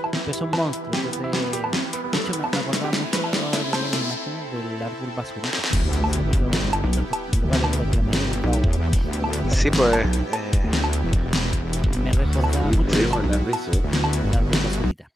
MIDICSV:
0, 0, Header, 1, 8, 480
1, 0, Start_track
1, 0, Key_signature, 1, "minor"
1, 0, Tempo, 400000
1, 1117, Time_signature, 4, 2, 24, 8
1, 17896, End_track
2, 0, Start_track
2, 0, Title_t, "Supersaw synth"
2, 0, Program_c, 0, 81
2, 0, Note_on_c, 0, 52, 74
2, 0, Note_on_c, 0, 64, 67
2, 0, Note_on_c, 0, 67, 68
2, 0, Note_on_c, 0, 71, 69
2, 0, Note_on_c, 0, 83, 84
2, 2999, Note_off_c, 0, 64, 0
2, 2999, Note_off_c, 0, 67, 0
2, 2999, Note_off_c, 0, 83, 0
2, 3000, Note_off_c, 0, 52, 0
2, 3000, Note_off_c, 0, 71, 0
2, 3037, Note_on_c, 0, 64, 71
2, 3037, Note_on_c, 0, 69, 84
2, 3038, Note_on_c, 0, 60, 76
2, 6838, Note_off_c, 0, 69, 0
2, 6839, Note_off_c, 0, 60, 0
2, 6839, Note_off_c, 0, 64, 0
2, 6875, Note_on_c, 0, 59, 77
2, 6876, Note_on_c, 0, 64, 71
2, 6876, Note_on_c, 0, 67, 87
2, 14535, Note_off_c, 0, 67, 0
2, 14556, Note_on_c, 0, 66, 84
2, 17896, Note_off_c, 0, 59, 0
2, 17896, Note_off_c, 0, 64, 0
2, 17896, Note_off_c, 0, 66, 0
2, 17896, End_track
3, 0, Start_track
3, 0, Title_t, "Grand piano"
3, 0, Program_c, 1, 0
3, 47, Note_on_c, 1, 64, 62
3, 106, Note_off_c, 1, 64, 0
3, 158, Note_on_c, 1, 64, 62
3, 227, Note_off_c, 1, 64, 0
3, 399, Note_on_c, 1, 64, 59
3, 467, Note_off_c, 1, 64, 0
3, 528, Note_on_c, 1, 64, 59
3, 587, Note_off_c, 1, 64, 0
3, 637, Note_on_c, 1, 71, 85
3, 707, Note_off_c, 1, 71, 0
3, 766, Note_on_c, 1, 64, 59
3, 826, Note_off_c, 1, 64, 0
3, 878, Note_on_c, 1, 64, 60
3, 947, Note_off_c, 1, 64, 0
3, 1005, Note_on_c, 1, 64, 61
3, 1065, Note_off_c, 1, 64, 0
3, 1116, Note_on_c, 1, 67, 90
3, 1186, Note_off_c, 1, 67, 0
3, 1246, Note_on_c, 1, 59, 61
3, 1306, Note_off_c, 1, 59, 0
3, 1357, Note_on_c, 1, 59, 62
3, 1427, Note_off_c, 1, 59, 0
3, 1487, Note_on_c, 1, 64, 92
3, 1546, Note_off_c, 1, 64, 0
3, 1596, Note_on_c, 1, 59, 61
3, 1666, Note_off_c, 1, 59, 0
3, 1727, Note_on_c, 1, 59, 61
3, 1786, Note_off_c, 1, 59, 0
3, 1838, Note_on_c, 1, 67, 92
3, 1907, Note_off_c, 1, 67, 0
3, 1966, Note_on_c, 1, 59, 65
3, 2026, Note_off_c, 1, 59, 0
3, 2079, Note_on_c, 1, 59, 64
3, 2148, Note_off_c, 1, 59, 0
3, 2318, Note_on_c, 1, 59, 62
3, 2387, Note_off_c, 1, 59, 0
3, 2448, Note_on_c, 1, 59, 63
3, 2507, Note_off_c, 1, 59, 0
3, 2557, Note_on_c, 1, 69, 87
3, 2626, Note_off_c, 1, 69, 0
3, 2686, Note_on_c, 1, 59, 60
3, 2746, Note_off_c, 1, 59, 0
3, 2796, Note_on_c, 1, 59, 61
3, 2866, Note_off_c, 1, 59, 0
3, 2927, Note_on_c, 1, 59, 61
3, 2986, Note_off_c, 1, 59, 0
3, 3037, Note_on_c, 1, 71, 94
3, 3106, Note_off_c, 1, 71, 0
3, 3168, Note_on_c, 1, 64, 63
3, 3227, Note_off_c, 1, 64, 0
3, 3279, Note_on_c, 1, 64, 62
3, 3347, Note_off_c, 1, 64, 0
3, 3408, Note_on_c, 1, 67, 92
3, 3467, Note_off_c, 1, 67, 0
3, 3520, Note_on_c, 1, 64, 63
3, 3588, Note_off_c, 1, 64, 0
3, 3648, Note_on_c, 1, 64, 63
3, 3707, Note_off_c, 1, 64, 0
3, 3760, Note_on_c, 1, 71, 92
3, 3828, Note_off_c, 1, 71, 0
3, 3887, Note_on_c, 1, 64, 64
3, 3947, Note_off_c, 1, 64, 0
3, 3999, Note_on_c, 1, 64, 64
3, 4067, Note_off_c, 1, 64, 0
3, 4239, Note_on_c, 1, 64, 65
3, 4307, Note_off_c, 1, 64, 0
3, 4368, Note_on_c, 1, 64, 64
3, 4427, Note_off_c, 1, 64, 0
3, 4479, Note_on_c, 1, 72, 92
3, 4547, Note_off_c, 1, 72, 0
3, 4610, Note_on_c, 1, 64, 65
3, 4668, Note_off_c, 1, 64, 0
3, 4718, Note_on_c, 1, 64, 64
3, 4787, Note_off_c, 1, 64, 0
3, 4848, Note_on_c, 1, 64, 63
3, 4907, Note_off_c, 1, 64, 0
3, 17896, End_track
4, 0, Start_track
4, 0, Title_t, "Wobble bass"
4, 0, Program_c, 2, 39
4, 8205, Note_on_c, 2, 35, 96
4, 8425, Note_off_c, 2, 35, 0
4, 10126, Note_on_c, 2, 35, 98
4, 10345, Note_off_c, 2, 35, 0
4, 12045, Note_on_c, 2, 35, 99
4, 12265, Note_off_c, 2, 35, 0
4, 15886, Note_on_c, 2, 35, 96
4, 16105, Note_off_c, 2, 35, 0
4, 17805, Note_on_c, 2, 35, 98
4, 17896, Note_off_c, 2, 35, 0
4, 17896, End_track
5, 0, Start_track
5, 0, Title_t, "Wobble bass"
5, 0, Program_c, 3, 39
5, 6877, Note_on_c, 3, 28, 98
5, 6985, Note_off_c, 3, 28, 0
5, 7006, Note_on_c, 3, 38, 95
5, 7465, Note_off_c, 3, 38, 0
5, 7486, Note_on_c, 3, 31, 100
5, 8185, Note_off_c, 3, 31, 0
5, 8925, Note_on_c, 3, 38, 95
5, 9385, Note_off_c, 3, 38, 0
5, 9406, Note_on_c, 3, 31, 99
5, 10105, Note_off_c, 3, 31, 0
5, 10366, Note_on_c, 3, 40, 96
5, 10699, Note_off_c, 3, 40, 0
5, 10718, Note_on_c, 3, 28, 99
5, 10826, Note_off_c, 3, 28, 0
5, 10847, Note_on_c, 3, 38, 101
5, 11306, Note_off_c, 3, 38, 0
5, 11326, Note_on_c, 3, 31, 98
5, 12026, Note_off_c, 3, 31, 0
5, 12767, Note_on_c, 3, 38, 97
5, 13226, Note_off_c, 3, 38, 0
5, 13245, Note_on_c, 3, 28, 97
5, 14185, Note_off_c, 3, 28, 0
5, 14206, Note_on_c, 3, 31, 97
5, 14540, Note_off_c, 3, 31, 0
5, 14557, Note_on_c, 3, 28, 96
5, 14665, Note_off_c, 3, 28, 0
5, 14685, Note_on_c, 3, 38, 98
5, 15145, Note_off_c, 3, 38, 0
5, 15166, Note_on_c, 3, 31, 99
5, 15865, Note_off_c, 3, 31, 0
5, 16605, Note_on_c, 3, 38, 97
5, 17065, Note_off_c, 3, 38, 0
5, 17086, Note_on_c, 3, 31, 96
5, 17785, Note_off_c, 3, 31, 0
5, 17896, End_track
6, 0, Start_track
6, 0, Title_t, "Riser"
6, 0, Program_c, 4, 103
6, 0, Note_on_c, 4, 60, 76
6, 4957, Note_off_c, 4, 60, 0
6, 17896, End_track
7, 0, Start_track
7, 0, Title_t, "Sub drop"
7, 0, Program_c, 5, 103
7, 6876, Note_on_c, 5, 60, 75
7, 8797, Note_off_c, 5, 60, 0
7, 17896, End_track
8, 0, Start_track
8, 0, Title_t, "Drums"
8, 47, Note_on_c, 9, 77, 50
8, 158, Note_on_c, 9, 38, 50
8, 167, Note_off_c, 9, 77, 0
8, 278, Note_off_c, 9, 38, 0
8, 398, Note_on_c, 9, 42, 78
8, 518, Note_off_c, 9, 42, 0
8, 637, Note_on_c, 9, 38, 52
8, 637, Note_on_c, 9, 77, 71
8, 757, Note_off_c, 9, 38, 0
8, 757, Note_off_c, 9, 77, 0
8, 878, Note_on_c, 9, 42, 78
8, 998, Note_off_c, 9, 42, 0
8, 1118, Note_on_c, 9, 38, 57
8, 1238, Note_off_c, 9, 38, 0
8, 1357, Note_on_c, 9, 42, 79
8, 1477, Note_off_c, 9, 42, 0
8, 1598, Note_on_c, 9, 38, 60
8, 1718, Note_off_c, 9, 38, 0
8, 1838, Note_on_c, 9, 42, 80
8, 1958, Note_off_c, 9, 42, 0
8, 1966, Note_on_c, 9, 77, 49
8, 2077, Note_on_c, 9, 38, 62
8, 2086, Note_off_c, 9, 77, 0
8, 2197, Note_off_c, 9, 38, 0
8, 2317, Note_on_c, 9, 42, 82
8, 2437, Note_off_c, 9, 42, 0
8, 2557, Note_on_c, 9, 38, 66
8, 2677, Note_off_c, 9, 38, 0
8, 2798, Note_on_c, 9, 42, 83
8, 2918, Note_off_c, 9, 42, 0
8, 2926, Note_on_c, 9, 77, 49
8, 3037, Note_on_c, 9, 38, 72
8, 3046, Note_off_c, 9, 77, 0
8, 3157, Note_off_c, 9, 38, 0
8, 3277, Note_on_c, 9, 38, 74
8, 3277, Note_on_c, 9, 42, 77
8, 3397, Note_off_c, 9, 38, 0
8, 3397, Note_off_c, 9, 42, 0
8, 3516, Note_on_c, 9, 38, 78
8, 3636, Note_off_c, 9, 38, 0
8, 3757, Note_on_c, 9, 38, 78
8, 3757, Note_on_c, 9, 42, 80
8, 3877, Note_off_c, 9, 38, 0
8, 3877, Note_off_c, 9, 42, 0
8, 3886, Note_on_c, 9, 77, 48
8, 3997, Note_on_c, 9, 38, 81
8, 4006, Note_off_c, 9, 77, 0
8, 4117, Note_off_c, 9, 38, 0
8, 4238, Note_on_c, 9, 38, 82
8, 4238, Note_on_c, 9, 42, 82
8, 4358, Note_off_c, 9, 38, 0
8, 4358, Note_off_c, 9, 42, 0
8, 4477, Note_on_c, 9, 38, 83
8, 4477, Note_on_c, 9, 77, 73
8, 4597, Note_off_c, 9, 38, 0
8, 4597, Note_off_c, 9, 77, 0
8, 4716, Note_on_c, 9, 38, 89
8, 4716, Note_on_c, 9, 42, 81
8, 4836, Note_off_c, 9, 38, 0
8, 4836, Note_off_c, 9, 42, 0
8, 6525, Note_on_c, 9, 38, 52
8, 6637, Note_off_c, 9, 38, 0
8, 6637, Note_on_c, 9, 38, 78
8, 6757, Note_off_c, 9, 38, 0
8, 6765, Note_on_c, 9, 38, 83
8, 6876, Note_on_c, 9, 42, 83
8, 6876, Note_on_c, 9, 49, 105
8, 6877, Note_on_c, 9, 36, 122
8, 6885, Note_off_c, 9, 38, 0
8, 6996, Note_off_c, 9, 42, 0
8, 6996, Note_off_c, 9, 49, 0
8, 6997, Note_off_c, 9, 36, 0
8, 7116, Note_on_c, 9, 42, 54
8, 7236, Note_off_c, 9, 42, 0
8, 7245, Note_on_c, 9, 77, 53
8, 7355, Note_on_c, 9, 42, 82
8, 7365, Note_off_c, 9, 77, 0
8, 7475, Note_off_c, 9, 42, 0
8, 7596, Note_on_c, 9, 36, 104
8, 7596, Note_on_c, 9, 42, 55
8, 7716, Note_off_c, 9, 36, 0
8, 7716, Note_off_c, 9, 42, 0
8, 7836, Note_on_c, 9, 38, 117
8, 7836, Note_on_c, 9, 42, 83
8, 7956, Note_off_c, 9, 38, 0
8, 7956, Note_off_c, 9, 42, 0
8, 8076, Note_on_c, 9, 42, 57
8, 8076, Note_on_c, 9, 77, 82
8, 8196, Note_off_c, 9, 42, 0
8, 8196, Note_off_c, 9, 77, 0
8, 8316, Note_on_c, 9, 42, 81
8, 8436, Note_off_c, 9, 42, 0
8, 8557, Note_on_c, 9, 42, 56
8, 8557, Note_on_c, 9, 77, 61
8, 8677, Note_off_c, 9, 42, 0
8, 8677, Note_off_c, 9, 77, 0
8, 8796, Note_on_c, 9, 36, 122
8, 8796, Note_on_c, 9, 42, 84
8, 8916, Note_off_c, 9, 36, 0
8, 8916, Note_off_c, 9, 42, 0
8, 9036, Note_on_c, 9, 38, 65
8, 9036, Note_on_c, 9, 42, 56
8, 9156, Note_off_c, 9, 38, 0
8, 9156, Note_off_c, 9, 42, 0
8, 9166, Note_on_c, 9, 77, 52
8, 9276, Note_on_c, 9, 42, 82
8, 9286, Note_off_c, 9, 77, 0
8, 9396, Note_off_c, 9, 42, 0
8, 9517, Note_on_c, 9, 36, 107
8, 9517, Note_on_c, 9, 42, 55
8, 9637, Note_off_c, 9, 36, 0
8, 9637, Note_off_c, 9, 42, 0
8, 9757, Note_on_c, 9, 38, 123
8, 9757, Note_on_c, 9, 42, 85
8, 9877, Note_off_c, 9, 38, 0
8, 9877, Note_off_c, 9, 42, 0
8, 9997, Note_on_c, 9, 42, 57
8, 10117, Note_off_c, 9, 42, 0
8, 10237, Note_on_c, 9, 42, 82
8, 10357, Note_off_c, 9, 42, 0
8, 10366, Note_on_c, 9, 36, 108
8, 10477, Note_on_c, 9, 42, 57
8, 10486, Note_off_c, 9, 36, 0
8, 10597, Note_off_c, 9, 42, 0
8, 10717, Note_on_c, 9, 36, 127
8, 10717, Note_on_c, 9, 42, 80
8, 10837, Note_off_c, 9, 36, 0
8, 10837, Note_off_c, 9, 42, 0
8, 10958, Note_on_c, 9, 42, 53
8, 11078, Note_off_c, 9, 42, 0
8, 11087, Note_on_c, 9, 77, 52
8, 11199, Note_on_c, 9, 42, 81
8, 11207, Note_off_c, 9, 77, 0
8, 11319, Note_off_c, 9, 42, 0
8, 11437, Note_on_c, 9, 36, 107
8, 11438, Note_on_c, 9, 42, 54
8, 11557, Note_off_c, 9, 36, 0
8, 11558, Note_off_c, 9, 42, 0
8, 11678, Note_on_c, 9, 38, 127
8, 11678, Note_on_c, 9, 42, 80
8, 11798, Note_off_c, 9, 38, 0
8, 11798, Note_off_c, 9, 42, 0
8, 11918, Note_on_c, 9, 42, 57
8, 11918, Note_on_c, 9, 77, 77
8, 12038, Note_off_c, 9, 42, 0
8, 12038, Note_off_c, 9, 77, 0
8, 12158, Note_on_c, 9, 42, 80
8, 12278, Note_off_c, 9, 42, 0
8, 12398, Note_on_c, 9, 42, 54
8, 12398, Note_on_c, 9, 77, 60
8, 12518, Note_off_c, 9, 42, 0
8, 12518, Note_off_c, 9, 77, 0
8, 12637, Note_on_c, 9, 36, 127
8, 12637, Note_on_c, 9, 42, 81
8, 12757, Note_off_c, 9, 36, 0
8, 12757, Note_off_c, 9, 42, 0
8, 12876, Note_on_c, 9, 38, 63
8, 12876, Note_on_c, 9, 42, 51
8, 12996, Note_off_c, 9, 38, 0
8, 12996, Note_off_c, 9, 42, 0
8, 13006, Note_on_c, 9, 77, 53
8, 13117, Note_on_c, 9, 42, 79
8, 13126, Note_off_c, 9, 77, 0
8, 13237, Note_off_c, 9, 42, 0
8, 13357, Note_on_c, 9, 36, 110
8, 13357, Note_on_c, 9, 42, 53
8, 13477, Note_off_c, 9, 36, 0
8, 13477, Note_off_c, 9, 42, 0
8, 13596, Note_on_c, 9, 38, 120
8, 13596, Note_on_c, 9, 42, 77
8, 13716, Note_off_c, 9, 38, 0
8, 13716, Note_off_c, 9, 42, 0
8, 13836, Note_on_c, 9, 42, 52
8, 13837, Note_on_c, 9, 36, 62
8, 13956, Note_off_c, 9, 42, 0
8, 13957, Note_off_c, 9, 36, 0
8, 14078, Note_on_c, 9, 42, 77
8, 14198, Note_off_c, 9, 42, 0
8, 14206, Note_on_c, 9, 36, 106
8, 14317, Note_on_c, 9, 42, 51
8, 14326, Note_off_c, 9, 36, 0
8, 14437, Note_off_c, 9, 42, 0
8, 14557, Note_on_c, 9, 36, 123
8, 14557, Note_on_c, 9, 42, 75
8, 14677, Note_off_c, 9, 36, 0
8, 14677, Note_off_c, 9, 42, 0
8, 14796, Note_on_c, 9, 42, 49
8, 14916, Note_off_c, 9, 42, 0
8, 14925, Note_on_c, 9, 77, 55
8, 15036, Note_on_c, 9, 42, 78
8, 15045, Note_off_c, 9, 77, 0
8, 15156, Note_off_c, 9, 42, 0
8, 15276, Note_on_c, 9, 42, 52
8, 15277, Note_on_c, 9, 36, 106
8, 15396, Note_off_c, 9, 42, 0
8, 15397, Note_off_c, 9, 36, 0
8, 15516, Note_on_c, 9, 38, 118
8, 15516, Note_on_c, 9, 42, 75
8, 15636, Note_off_c, 9, 38, 0
8, 15636, Note_off_c, 9, 42, 0
8, 15756, Note_on_c, 9, 42, 51
8, 15756, Note_on_c, 9, 77, 82
8, 15876, Note_off_c, 9, 42, 0
8, 15876, Note_off_c, 9, 77, 0
8, 15997, Note_on_c, 9, 42, 72
8, 16117, Note_off_c, 9, 42, 0
8, 16237, Note_on_c, 9, 42, 51
8, 16237, Note_on_c, 9, 77, 62
8, 16357, Note_off_c, 9, 42, 0
8, 16357, Note_off_c, 9, 77, 0
8, 16477, Note_on_c, 9, 36, 119
8, 16477, Note_on_c, 9, 42, 76
8, 16597, Note_off_c, 9, 36, 0
8, 16597, Note_off_c, 9, 42, 0
8, 16718, Note_on_c, 9, 38, 58
8, 16718, Note_on_c, 9, 42, 50
8, 16838, Note_off_c, 9, 38, 0
8, 16838, Note_off_c, 9, 42, 0
8, 16846, Note_on_c, 9, 77, 57
8, 16957, Note_on_c, 9, 42, 77
8, 16966, Note_off_c, 9, 77, 0
8, 17077, Note_off_c, 9, 42, 0
8, 17197, Note_on_c, 9, 36, 100
8, 17197, Note_on_c, 9, 42, 52
8, 17317, Note_off_c, 9, 36, 0
8, 17317, Note_off_c, 9, 42, 0
8, 17437, Note_on_c, 9, 38, 115
8, 17437, Note_on_c, 9, 42, 76
8, 17557, Note_off_c, 9, 38, 0
8, 17557, Note_off_c, 9, 42, 0
8, 17678, Note_on_c, 9, 42, 51
8, 17798, Note_off_c, 9, 42, 0
8, 17896, End_track
0, 0, End_of_file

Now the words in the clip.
pero son monstruos, entonces, de hecho me, me acordaba mucho de- ahora que veía las imágenes del árbol basurita, no sé si aquí lo, en otros lugares de Latinoamérica o en México lo editaron, Sí, pero pues. eh, me recordaba Sí, mucho podemos eso. hablar de eso. ¿eh? del álbum Basurita.